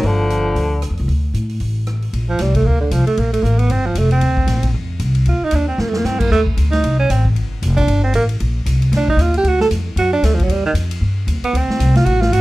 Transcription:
0.03 G1 D3 F3, open hi-hat
0.30 closed hi-hat
0.55 D2, open hi-hat
0.82 cross-stick, closed hi-hat
0.90 F2
0.97 C#2, open hi-hat
1.08 D2, open hi-hat
1.34 A2, closed hi-hat
1.49 open hi-hat
1.60 A1, open hi-hat
1.87 cross-stick, closed hi-hat
2.02 open hi-hat
2.13 A#1, ride
2.30 F3
2.39 C2 G3, snare, hi-hat pedal, ride
2.55 A3, kick, ride
2.66 D2 A#3
2.80 D3
2.91 C2 F3, hi-hat pedal, ride
3.07 A3, ride
3.17 A#1 A#3, ride
3.33 A3, ride
3.43 A1 A#3, hi-hat pedal
3.59 B3, ride
3.70 G1 C4, ride
3.86 F3
3.95 F1 A3, hi-hat pedal, ride
4.11 C4, ride
4.21 D2, ride
4.37 kick
4.47 A#1, snare, hi-hat pedal, ride
4.63 kick, ride
4.74 F2
5.00 C2, hi-hat pedal, ride
5.15 ride
5.25 D2 F4, ride
5.41 D#4, muted upright bass stroke
5.51 D#2, hi-hat pedal, ride
5.55 D4
5.68 C4
5.78 F2 A#3, snare
5.89 A3
5.93 A#3, snare
6.04 G2 C4, snare, hi-hat pedal
6.20 A#3, kick, crash
6.31 D#2 A3, snare
6.46 kick
6.57 D2, hi-hat pedal, ride
6.71 D#4, snare, ride
6.84 C2, ride
6.99 C#4
7.09 A1 C4, hi-hat pedal, ride
7.25 kick
7.35 G1, ride
7.62 F1, hi-hat pedal, ride
7.77 D4, kick, ride
7.87 G1, ride
8.04 C4
8.14 A1 A#3, hi-hat pedal, ride
8.29 ride
8.40 A#1, ride
8.66 C2, hi-hat pedal, ride
8.82 ride
8.92 D2, snare, ride
8.97 D4
9.08 D#4, kick
9.17 D#2, hi-hat pedal, ride
9.21 F4
9.34 G4, ride
9.44 D2, ride
9.48 F#4
9.60 A4, snare
9.71 F2, hi-hat pedal, ride
9.96 F#2 F#4, ride
10.13 D4
10.23 D2 A3, snare, hi-hat pedal, ride
10.35 F3
10.39 kick, ride
10.43 F#3
10.48 D#2 G3, ride
10.66 D#3
10.74 F2, hi-hat pedal, ride
10.91 ride
11.01 G2
11.27 D#2, hi-hat pedal, ride
11.42 B3, muted upright bass stroke, ride
11.53 D2 C4, ride
11.68 muted upright bass stroke, snare
11.79 C2, hi-hat pedal, ride
11.95 F4, snare, ride
12.05 A1 F#4, ride
12.21 F4, snare
12.31 G#1 F#4, hi-hat pedal, ride

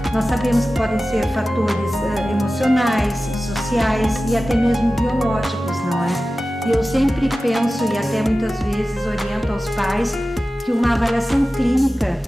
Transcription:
Already playing: C#3 F#3 A#3 C#4 A#4
0.05 F#1 A#3 G#5, kick, clap, closed hi-hat
0.13 closed hi-hat
0.21 closed hi-hat
0.29 F#1 D#5 A#5, kick, closed hi-hat
0.37 cross-stick, closed hi-hat
0.45 closed hi-hat
0.52 C#3 C#5, open hi-hat
0.76 F1 F2 G#3 C4 F4 C5 F5, kick, closed hi-hat
0.99 C3 F#5, closed hi-hat
1.23 F2 G#5, kick, closed hi-hat
1.34 cross-stick
1.46 G#3 C6, closed hi-hat
1.69 C4 C6, clap, closed hi-hat
1.93 G#1 G#3 D#5 A#5, closed hi-hat
2.16 F5 G#5, closed hi-hat
2.28 F2
2.40 C3 D#5, closed hi-hat
2.63 F2 D#4 F5, closed hi-hat
2.87 C3 G#5, cross-stick, closed hi-hat
2.93 closed hi-hat
2.98 F1, kick, closed hi-hat
3.04 closed hi-hat
3.10 closed hi-hat
3.33 G#3, closed hi-hat
3.57 C4 A#5, clap, closed hi-hat
3.80 F1 G#3, kick, clap, closed hi-hat
4.04 F1 G#5, kick, closed hi-hat
4.16 cross-stick
4.27 C3, open hi-hat
4.51 F#1 F#2 A#3 C#4 F#4 C#5 F#5, kick, closed hi-hat
4.74 C#3 G#5, closed hi-hat
4.98 F#1 A#5, kick, closed hi-hat
5.09 cross-stick
5.21 A#3 C#6, closed hi-hat
5.44 F#2 C#4 C#6, clap, closed hi-hat
5.68 A#3 F5 C6, closed hi-hat
5.91 F#5 A#5, closed hi-hat
6.15 C#3 F5, closed hi-hat
6.38 F#2 F#5, closed hi-hat
6.62 C#3 F#5, closed hi-hat
6.73 F#1, kick, closed hi-hat
6.85 closed hi-hat
7.09 F1 A#3, kick, closed hi-hat
7.32 C#4, clap, closed hi-hat
7.40 closed hi-hat
7.48 closed hi-hat
7.55 A#3 G#5, clap, closed hi-hat
7.63 closed hi-hat
7.71 closed hi-hat
7.79 D#5 A#5, closed hi-hat
7.87 cross-stick, closed hi-hat
7.95 closed hi-hat
8.02 C#3 C#5, open hi-hat
8.26 F1 F4, kick, closed hi-hat
8.49 F#4, closed hi-hat
8.61 F1, kick
8.73 G#4, closed hi-hat
8.96 C5
9.19 C5, clap, closed hi-hat
9.43 F1 A#4, kick
9.66 G#4, closed hi-hat
9.72 closed hi-hat
9.78 closed hi-hat
9.84 closed hi-hat
9.90 closed hi-hat
10.13 F4, closed hi-hat
10.37 F1 G#4, kick, closed hi-hat
10.60 closed hi-hat
10.84 F1, kick
10.95 F1, kick
11.07 A#4, clap, closed hi-hat
11.30 F1, kick, clap
11.54 G#4, closed hi-hat
11.66 C2
11.77 open hi-hat
12.01 F#1, kick, closed hi-hat

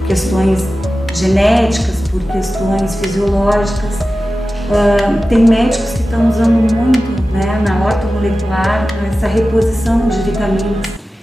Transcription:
Already playing: C#3 E3 G#3 B3 E4
0.09 C#2 B4, kick, closed hi-hat
0.59 closed hi-hat
0.83 C#2 C#5, closed hi-hat
1.09 finger snap
1.32 C#2, kick
1.56 closed hi-hat
1.81 C#2, kick, closed hi-hat
2.05 E1 B2 E3 G#3 B3 G#4, kick, closed hi-hat
2.29 F#5
2.54 E5, closed hi-hat
2.79 closed hi-hat
3.04 finger snap
3.27 E1, kick
3.52 closed hi-hat
3.76 E1, closed hi-hat
4.00 E1 D#5, kick, closed hi-hat
4.49 closed hi-hat
4.74 E1 E5, open hi-hat
4.98 D#5, finger snap
5.22 E1 E5, kick
5.35 cross-stick
5.47 closed hi-hat
5.71 C#5, closed hi-hat
5.96 C#2 C#3, kick, closed hi-hat
6.19 D#5
6.44 C#5, closed hi-hat
6.69 closed hi-hat
6.94 finger snap
7.18 C#2, kick
7.42 closed hi-hat
7.66 C#2, closed hi-hat
7.90 C#2 B4, kick, closed hi-hat
8.39 closed hi-hat
8.64 C#2 C#5, cross-stick, closed hi-hat
8.89 finger snap
9.13 C#2, kick
9.26 cross-stick
9.37 closed hi-hat
9.62 C#2, kick, closed hi-hat
9.86 E1 D#3, kick, closed hi-hat
10.10 F#5
10.34 E5, closed hi-hat
10.59 closed hi-hat
10.84 finger snap

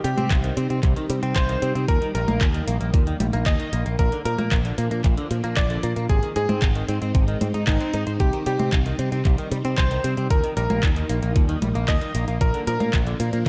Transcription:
Already playing: G3 C4 D#4
0.04 C3 G3 G4, closed hi-hat
0.17 C3 C4, closed hi-hat, high conga
0.31 C2 C3, kick, clap, closed hi-hat
0.44 D#3, closed hi-hat
0.57 C3 C4, closed hi-hat
0.70 C3 C4, closed hi-hat
0.83 C2 C3, kick, clap, closed hi-hat
0.96 D#3, closed hi-hat
1.10 C3 G3, closed hi-hat
1.23 C3 C4, closed hi-hat
1.36 C2 C3 C5, kick, clap, closed hi-hat
1.49 D#3, closed hi-hat
1.62 C3 C4, closed hi-hat
1.75 C3 C4, closed hi-hat
1.88 D#2 A#2 A#3 A#4, kick, closed hi-hat
2.02 D#3, closed hi-hat
2.15 A#1 G3 A#4, closed hi-hat
2.28 A#1 A#3, closed hi-hat, high conga
2.41 D#2 A#2, kick, clap, closed hi-hat
2.54 D#3, closed hi-hat
2.67 A#1 A#3, closed hi-hat
2.81 A#1 A#3, closed hi-hat
2.94 D#2 A#2, kick, closed hi-hat
3.07 D#3, closed hi-hat
3.20 A#1 G3, closed hi-hat, high conga
3.33 A#1 A#3, closed hi-hat
3.46 D#2 A#2 D#5, kick, clap, closed hi-hat
3.60 D#3, closed hi-hat
3.73 A#1 A#3, closed hi-hat
3.86 A#1 A#3, closed hi-hat
3.99 A#1 A#2 F3 A#3 D4 A#4, kick, closed hi-hat
4.12 D3, closed hi-hat
4.25 A#2 F3 A#4, closed hi-hat
4.38 A#2 A#3, closed hi-hat, high conga
4.52 A#1 A#2, kick, clap, closed hi-hat
4.65 D3, closed hi-hat
4.78 A#2 A#3, closed hi-hat
4.91 A#2 A#3, closed hi-hat
5.04 A#1 A#2, kick, clap, closed hi-hat
5.17 D3, closed hi-hat
5.31 A#2 F3, closed hi-hat
5.44 A#2 A#3, closed hi-hat
5.57 A#1 A#2 D5, kick, clap, closed hi-hat
5.70 D3, closed hi-hat
5.83 A#2 A#3, closed hi-hat
5.96 A#2 A#3, closed hi-hat
6.09 G#1 C3 G#3 C4 D#4 G#4, kick, closed hi-hat
6.23 D#3, closed hi-hat
6.36 G#2 G#3 G#4, closed hi-hat
6.49 G#2 C4, closed hi-hat, high conga
6.62 G#1 C3, kick, clap, closed hi-hat
6.75 D#3, closed hi-hat
6.88 G#2 C4, closed hi-hat
7.02 G#2 C4, closed hi-hat
7.15 G#1 C3, kick, closed hi-hat
7.28 D#3, closed hi-hat
7.41 G#2 C4, closed hi-hat, high conga
7.54 G#2 D#4, closed hi-hat
7.67 G#1 D#3 D#4, kick, clap, closed hi-hat, high conga
7.80 C4, closed hi-hat
7.94 G#2 D#4, closed hi-hat
8.07 G#2 C5, closed hi-hat
8.20 C2 C3 G3 G4, kick, closed hi-hat
8.33 D#3, closed hi-hat
8.46 C3 G3 G4, closed hi-hat
8.59 C3 C4, closed hi-hat, high conga
8.73 C2 C3, kick, clap, closed hi-hat
8.86 D#3, closed hi-hat
8.99 C3 C4, closed hi-hat
9.12 C3 C4, closed hi-hat
9.25 C2 C3, kick, clap, closed hi-hat
9.38 D#3, closed hi-hat
9.52 C3 G3, closed hi-hat
9.65 C3 C4, closed hi-hat
9.78 C2 C3 C5, kick, clap, closed hi-hat
9.91 D#3, closed hi-hat
10.04 C3 C4, closed hi-hat
10.17 C3 C4, closed hi-hat
10.30 D#2 A#2 A#3 D#4 A#4, kick, closed hi-hat
10.44 D#3, closed hi-hat
10.57 A#1 G3 A#4, closed hi-hat
10.70 A#1 A#3, closed hi-hat, high conga
10.83 D#2 A#2, kick, clap, closed hi-hat
10.96 D#3, closed hi-hat
11.09 A#1 A#3, closed hi-hat
11.23 A#1 A#3, closed hi-hat
11.36 D#2 A#2, kick, closed hi-hat
11.49 D#3, closed hi-hat
11.62 A#1 G3, closed hi-hat, high conga
11.75 A#1 A#3, closed hi-hat
11.88 D#2 A#2 D#5, kick, clap, closed hi-hat
12.01 D#3, closed hi-hat
12.15 A#1 A#3, closed hi-hat
12.28 A#1 A#3, closed hi-hat
12.41 A#1 A#2 F3 D4 A#4, kick, closed hi-hat
12.54 D3, closed hi-hat
12.67 A#2 F3 A#4, closed hi-hat
12.80 A#2 A#3, closed hi-hat, high conga
12.93 A#1 A#2, kick, clap, closed hi-hat
13.07 D3, closed hi-hat
13.20 A#2 A#3, closed hi-hat
13.33 A#2 A#3, closed hi-hat

